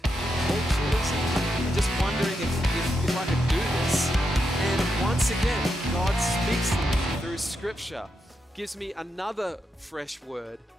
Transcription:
<<
  \new Staff \with { instrumentName = "Distorted electric guitar" } { \clef bass \time 4/4 \key e \minor \tempo 4 = 140 <e, b, e>4. <g, d g>8 <e, b, e>4 <a, e a>8 <e, b,>8 | <b, fis b>8 <d a d'>8 r8 <e, b,>8 <a, e a>8 <e, b,>8 r8 <e, b,>8 | <e, b, e>4. <g, d g>8 <e, b, e>4 <a, e a>8 <e, b,>8 | <b, fis b>8 <d a d'>8 r8 <e, b,>8 <ais, eis ais>4. <g, d g>8 |
<e, b, e>8 r2. r8 | }
  \new Staff \with { instrumentName = "Distorted electric guitar" } { \clef bass \time 4/4 \key e \minor <e, b, e>4. <g, d g>8 <e, b, e>4 <a, e a>8 <e, b,>8 | <b, fis b>8 <d a d'>8 r8 <e, b,>8 <a, e a>8 <e, b,>8 r8 <e, b,>8 | <e, b, e>4. <g, d g>8 <e, b, e>4 <a, e a>8 <e, b,>8 | <b, fis b>8 <d a d'>8 r8 <e, b,>8 <ais, eis ais>4. <g, d g>8 |
<e, b, e>8 r2. r8 | }
  \new Staff \with { instrumentName = "Picked electric bass" } { \clef bass \time 4/4 \key e \minor e,,4. g,,8 e,,4 a,,8 e,,8 | b,,8 d,8 r8 e,,8 a,,8 e,,8 r8 e,,8 | e,,4. g,,8 e,,4 a,,8 e,,8 | b,,8 d,8 r8 e,,8 ais,,4. g,,8 |
e,,8 r2. r8 | }
  \new DrumStaff \with { instrumentName = "Drums" } \drummode { \time 4/4 <hho bd>8. sn16 <hho sn>8 bd8 <hho bd>8. sn16 <hho sn>4 | <hho bd>8 bd8 <hho sn>4 <hho bd>4 <hho sn>4 | <hho bd>8. sn16 <hho sn>8 bd8 <hho bd>4 <hho sn>4 | <hho bd>8 bd8 <hho sn>4 <hho bd>8. sn16 sn8 toml16 tomfh16 |
<cymc bd>4 r4 r4 r4 | }
>>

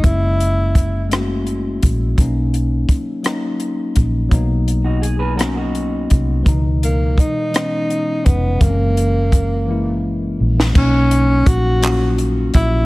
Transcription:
<<
  \new Staff \with { instrumentName = "Clean electric guitar" } { \time 6/8 \key b \major \tempo 4. = 56 r2. | r2. | r8. <dis' fis'>16 gis'16 <gis' b'>16 <fis' ais'>16 <dis' fis'>4~ <dis' fis'>16 | r2. |
r2. | r2. | }
  \new Staff \with { instrumentName = "Tenor saxophone" } { \time 6/8 \key b \major e'4. r4. | r2. | r2. | r8 ais8 dis'4. b8 |
ais2 r4 | cis'4 fis'4 r8 e'8 | }
  \new Staff \with { instrumentName = "Tine electric piano" } { \time 6/8 \key b \major <gis ais cis' e'>4 r8 <gis a ais cis' fis'>4 r8 | <fis ais cis' dis'>4 r8 <fis ais cis' dis'>4 r8 | <fis ais b dis'>4 r8 <fis ais b cis'>4 r8 | <b, e gis dis'>4 r8 <e gis b cis'>4 r8 |
<e gis ais c' cis'>4 r8 <e gis ais e'>4 r8 | <fis ais cis' dis'>4 r8 <fis ais cis' eis' fis'>4 r8 | }
  \new Staff \with { instrumentName = "Fingered electric bass" } { \clef bass \time 6/8 \key b \major fis,,2~ fis,,8 ais,,8 | b,,4 r4. ais,,8 | b,,2~ b,,8 c,8 | cis,4 r4. eis,,8 |
fis,,2~ fis,,8 ais,,8 | b,,4 ais,,4. ais,,8 | }
  \new DrumStaff \with { instrumentName = "Drums" } \drummode { \time 6/8 <hh bd>8 hh8 <hh bd>8 <hh ss>8 hh8 <hh bd>8 | <hh bd>8 hh8 <hh bd>8 <hh ss>8 hh8 <hh bd>8 | <hh bd>8 hh8 hh8 <hh ss>8 hh8 <hh bd>8 | <hh bd>8 hh8 <hh bd>8 <hh ss>8 hh8 <hh bd>8 |
<hh bd>8 hh8 <hh bd>8 r4 r16 sn16 | <cymc bd>8 hh8 <hh bd>8 <hc hh>8 hh8 <hh bd>8 | }
>>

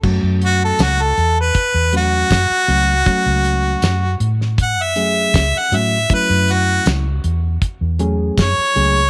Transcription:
<<
  \new Staff \with { instrumentName = "Harmonica" } { \time 4/4 \key fis \minor \tempo 4 = 79 r8 fis'16 a'16 fis'16 a'8 b'8. fis'4.~ | fis'4. r8 fis''16 e''4 fis''16 e''8 | b'8 fis'8 r2 cis''4 | }
  \new Staff \with { instrumentName = "Reed electric piano" } { \time 4/4 \key fis \minor <fis a cis' fis'>4~ <fis a cis' fis'>16 r4 r16 <fis a cis' fis'>8 r8 <fis a cis' fis'>8 | <fis a cis' fis'>4~ <fis a cis' fis'>16 r4 r16 <fis a cis' gis'>8 r8 <fis a cis' fis'>8 | <fis a cis' e'>4~ <fis a cis' e'>16 r4 r16 <fis a cis' gis'>8 r8 <fis a cis' gis'>8 | }
  \new Staff \with { instrumentName = "Fingered electric bass" } { \clef bass \time 4/4 \key fis \minor fis,16 fis,8. cis,8 e,8 r16 e,8. fis,16 r16 cis,8 | r16 cis,8. fis,8 a,8. fis,8. cis,16 r16 a,8 | r16 fis,8. cis,8 e,8 r16 e,8. fis,16 r16 cis,8 | }
  \new DrumStaff \with { instrumentName = "Drums" } \drummode { \time 4/4 <cymc bd>8 hh8 <hh sn tamb>8 hh8 <hh bd>8 hh8 <hh bd sn tamb>8 hh8 | <hh bd>8 hh8 <hh sn tamb>8 hh16 sn16 <hh bd>8 hh8 <hh bd sn tamb>8 hh8 | <hh bd>8 hh8 <hh sn tamb>8 hh8 <hh bd>8 hh8 <hh bd sn tamb>8 hh8 | }
>>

